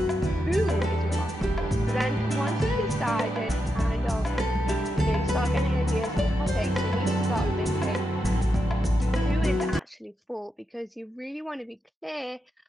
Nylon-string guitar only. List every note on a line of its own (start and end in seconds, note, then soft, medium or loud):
0.00 0.24 F#4 medium
0.25 0.54 E4 medium
0.55 0.84 G4 medium
0.84 1.13 A4 medium
1.14 1.22 A4 medium
1.43 2.65 G4 medium
2.62 3.16 B4 loud
4.40 4.70 A4 medium
4.69 4.99 G4 medium
5.00 5.29 A4 medium
5.29 6.18 B4 loud
6.19 6.48 D5 loud
6.49 6.78 C5 loud
6.78 7.07 B4 loud
7.08 7.15 A4 medium
7.37 8.51 F#4 medium
9.16 9.45 E4 medium
9.45 9.75 F#4 medium
9.75 9.79 E4 medium